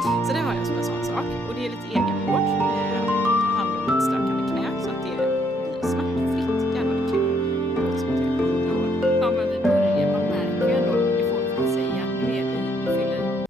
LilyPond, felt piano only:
\new Staff \with { instrumentName = "Felt piano" } { \clef bass \time 3/4 \key f \major \tempo 4 = 94 bes,8 f8 d'8 f'4. | g,8 d8 g8 bes4. | c8 g8 e'8 g'4. | f,8 c8 a8 c'4. |
f,8 c8 f8 a4. | g,8 d8 f8 bes4. | c8 g8 c8 g8 e'8 g8 | }